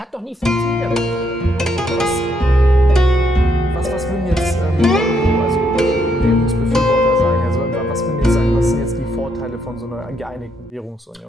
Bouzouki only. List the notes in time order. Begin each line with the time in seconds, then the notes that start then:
0.45 F4
0.96 A#4
1.60 C5
1.66 A#4
1.78 G#4
1.87 A#4
2.00 G#4
2.96 F#4
4.37 F4
4.84 A4
5.78 A#4
6.75 C5
8.25 A#4